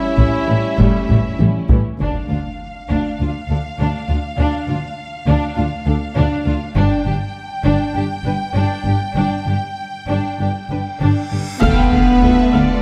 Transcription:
Already playing: G3 C#4 E4 E5
0.17 A1 A2 G3, taiko low
0.48 A1 A2 E3 G3
0.78 A1 A2 G3 A3, taiko
1.09 A1 A2 E3 G3, taiko low-mid
1.39 A1 A2 G3, taiko high
1.69 A1 A2 E3 G3, taiko low
2.00 D2 D4 F5, taiko, impact
2.30 D2 D4 F4
2.89 D2 D4, taiko
3.19 D2 D4 F4
3.48 D2 D4 A4
3.79 D2 D4
4.08 D2 D4 F4
4.38 D2 D4
4.68 D2 D4 F4
5.27 D2 D4
5.57 D2 D4 F4
5.86 D2 D4 A4
6.16 D2 D4
6.46 D2 D4 F4
6.75 G1 G2 D4 G5, taiko
7.05 G1 G2 D4 G4
7.64 G1 G2 D4, taiko
7.95 G1 G2 D4 G4
8.24 G1 G2 D4 B4
8.53 G1 G2 D4
8.84 G1 G2 D4 G4
9.15 G1 G2 D4, reverse cymbal
9.46 G1 G2 D4 G4
10.08 G1 G2 D4
10.40 G1 G2 D4 G4
10.70 G1 G2 D4 B4
11.00 G1 G2 D4
11.32 G1 G2 D4 G4
11.60 D2 A3 B3 D4 F4 A4 B4 F5 G5, concert bass drum, taiko, crash, impact
11.92 D2 A4 F5
12.22 D2 F4 A4 E5
12.53 D2 A4 D5 F5

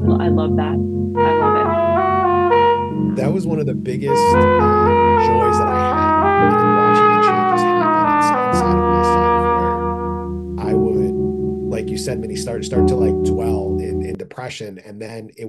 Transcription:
Already playing: F#2
0.00 C#3 G#3
0.04 A#3 F4
1.17 A#4
1.42 G#4
1.66 E4
1.97 F#4
2.24 F4
2.50 A#4
2.89 C#3 F#3 G#3 D#4
4.08 A#4
4.26 F2 D#3 G#3 B3
4.32 F4 B4
4.60 G#4
4.86 A#4
5.17 A4
5.42 G#4
5.69 B3
5.93 D#4
6.23 G4
6.37 A#2 F3 G#3 D4
6.42 A#4
6.49 G#4
7.28 F#4
7.52 F4
7.81 D#4
8.04 D4
8.34 B3
8.52 D#2 D#3 F#3 C#4 F4
8.60 A#3
10.61 C#3 G#3 D#4 F#4
12.72 E2 E3 G3 D4
12.76 F#4

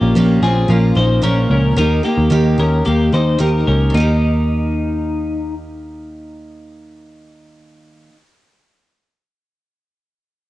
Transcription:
Already playing: A#3 C#4 F4 G4
0.01 A#1
0.15 A#1 A#2 F3 A#3 C#4 F4
0.42 A#1 C4 C#4 F4 G#4
0.46 A#3
0.68 A#1 F3 A#3 C#4 F4
0.95 A#1 A#3 C#4 D#4 F4 C5
1.22 A#1 A#2 F3 A#3 C#4 F4 A#4
1.50 C#2 C#4 A#4
1.77 D#2 D#3 A#3 D#4 G4 A#4
2.03 A#3 D#4 G4
2.18 D#2
2.30 D#2 D#3 A#3 D#4 G4
2.58 D#2 A#3 C#4 D#4 G4 A#4
2.85 D#2 D#3 A#3 D#4 G4
3.13 D#2 A#3 D#4 G4 C5
3.39 D#2 D#3 A#3 D#4 G4 A#4
3.67 C#2 C#4 A#4
3.90 D#3
3.94 D#2 A#3 D#4
4.00 G4

